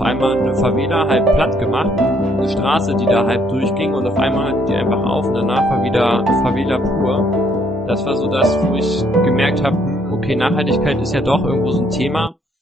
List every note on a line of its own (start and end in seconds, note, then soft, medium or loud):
0.00 1.97 C2 medium
0.05 0.33 G3 soft
0.20 0.38 D4 soft
0.20 0.39 G4 soft
0.20 1.11 C5 medium
0.40 0.69 G2 soft
0.58 0.87 G3 soft
0.75 1.04 G2 soft
0.93 1.10 D4 soft
0.93 1.10 G4 soft
1.10 1.69 G3 soft
1.10 1.29 E5 medium
1.27 2.00 D5 medium
1.46 1.76 G2 soft
1.64 1.81 D4 soft
1.64 1.82 G4 soft
1.84 2.13 G3 soft
1.98 4.10 C2 medium
1.98 3.07 E5 medium
2.20 2.48 G2 soft
2.38 2.54 D4 soft
2.38 2.54 G4 soft
2.57 2.85 G3 soft
2.75 3.02 G2 soft
2.93 3.21 G3 soft
3.07 3.25 D4 soft
3.07 3.25 G4 soft
3.07 3.79 D5 medium
3.27 3.83 G2 soft
3.62 3.90 G3 soft
3.81 3.96 D4 soft
3.81 3.96 G4 soft
4.01 4.17 G2 soft
4.16 6.25 C2 medium
4.16 5.58 E5 medium
4.34 4.61 G3 medium
4.51 4.67 E4 soft
4.51 4.67 A4 soft
4.69 4.97 G2 soft
4.86 5.15 G3 soft
5.05 5.33 G2 soft
5.23 5.39 E4 soft
5.23 5.39 A4 soft
5.41 5.97 G3 soft
5.56 6.27 G5 medium
5.76 6.04 G2 soft
5.93 6.09 E4 soft
5.93 6.09 A4 soft
6.11 6.39 G3 soft
6.26 8.39 C2 medium
6.26 7.33 A5 medium
6.48 6.75 G2 soft
6.65 6.80 E4 soft
6.65 6.80 A4 soft
6.83 7.10 G3 soft
7.00 7.28 G2 soft
7.18 7.45 G3 soft
7.33 7.50 E4 soft
7.33 7.51 A4 soft
7.33 8.06 E5 medium
7.54 8.11 G2 soft
7.90 8.18 G3 soft
8.07 8.23 E4 soft
8.07 8.23 A4 soft
8.24 8.42 G2 soft
8.42 10.67 D2 medium
8.42 9.15 D5 medium
8.62 8.90 F#3 soft
8.79 8.95 D4 soft
8.79 8.95 A4 soft
8.98 9.26 A2 soft
9.14 9.45 F#3 soft
9.14 10.67 B4 medium
9.33 9.63 A2 soft
9.51 9.69 D4 soft
9.51 9.69 A4 soft
9.71 10.34 F#3 soft
10.09 10.42 A2 soft
10.30 10.48 D4 soft
10.30 10.48 A4 soft
10.50 10.83 F#3 soft
10.68 12.27 D2 soft
10.68 11.51 B4 medium
10.92 11.24 A2 soft
11.12 11.30 D4 soft
11.12 11.31 A4 soft
11.33 11.65 F#3 soft
11.51 11.85 A2 soft
11.51 11.92 A4 soft
11.73 12.05 F#3 soft
11.93 12.11 D4 soft
11.93 12.12 A4 soft
12.15 12.27 A2 soft